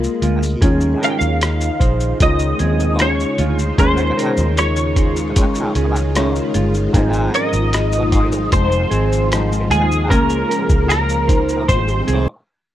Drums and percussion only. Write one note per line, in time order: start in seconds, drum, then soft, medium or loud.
0.04 shaker medium
0.22 closed hi-hat medium
0.22 shaker soft
0.43 shaker medium
0.62 kick loud
0.62 closed hi-hat medium
0.62 shaker medium
0.81 shaker soft
1.03 closed hi-hat medium
1.03 shaker soft
1.21 shaker medium
1.41 cross-stick loud
1.41 closed hi-hat medium
1.41 shaker medium
1.61 shaker medium
1.80 kick medium
1.80 closed hi-hat medium
1.80 shaker medium
2.00 shaker medium
2.20 kick loud
2.20 closed hi-hat medium
2.20 shaker medium
2.39 shaker medium
2.59 closed hi-hat soft
2.59 shaker soft
2.80 shaker medium
2.99 cross-stick medium
2.99 closed hi-hat medium
2.99 shaker medium
3.20 shaker soft
3.38 closed hi-hat medium
3.38 shaker soft
3.59 shaker medium
3.78 kick loud
3.78 closed hi-hat medium
3.78 shaker medium
3.97 shaker soft
4.19 closed hi-hat medium
4.19 shaker medium
4.37 shaker medium
4.57 cross-stick medium
4.57 closed hi-hat medium
4.57 shaker medium
4.76 shaker medium
4.96 kick medium
4.96 closed hi-hat soft
4.96 shaker medium
5.16 shaker medium
5.36 kick loud
5.36 closed hi-hat medium
5.36 shaker medium
5.55 shaker medium
5.75 closed hi-hat medium
5.75 shaker soft
5.96 shaker medium
6.15 cross-stick medium
6.15 closed hi-hat medium
6.15 shaker medium
6.35 shaker soft
6.54 closed hi-hat medium
6.54 shaker medium
6.74 shaker soft
6.94 kick loud
6.94 closed hi-hat medium
6.94 shaker medium
7.13 shaker soft
7.34 closed hi-hat medium
7.34 shaker soft
7.53 shaker medium
7.73 cross-stick medium
7.73 closed hi-hat medium
7.73 shaker medium
7.92 shaker medium
8.12 kick medium
8.12 closed hi-hat medium
8.12 shaker medium
8.32 shaker medium
8.52 kick medium
8.52 closed hi-hat medium
8.52 shaker medium
8.72 shaker soft
8.91 closed hi-hat soft
8.91 shaker soft
9.12 shaker medium
9.32 cross-stick medium
9.32 closed hi-hat medium
9.32 shaker medium
9.52 shaker medium
9.71 closed hi-hat medium
9.71 shaker medium
9.92 shaker soft
10.11 kick loud
10.11 closed hi-hat medium
10.11 shaker medium
10.30 shaker medium
10.51 closed hi-hat medium
10.51 shaker medium
10.69 kick medium
10.69 shaker medium
10.90 cross-stick loud
10.90 closed hi-hat medium
10.90 shaker medium
11.09 shaker medium
11.29 kick medium
11.29 closed hi-hat medium
11.29 shaker medium
11.49 shaker medium
11.69 kick loud
11.69 closed hi-hat medium
11.69 shaker medium
11.88 shaker soft
12.08 closed hi-hat soft
12.08 shaker soft